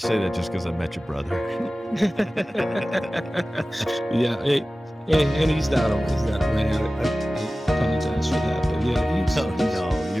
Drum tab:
CC |----------------|----------------|x---------------|----------------|
HH |----------------|----------------|--x-x-x-x-x-xxo-|x-x-x-x-x-x-xxo-|
SD |----------------|----------------|----o--o----o---|----o--o----o---|
BD |----------------|----------------|o-o-----o-------|o-----o-o-o---o-|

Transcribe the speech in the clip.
say that just because I met your brother. yeah, and he's not always that way. I, I, I apologize for that, but yeah, he's no, he's, no, you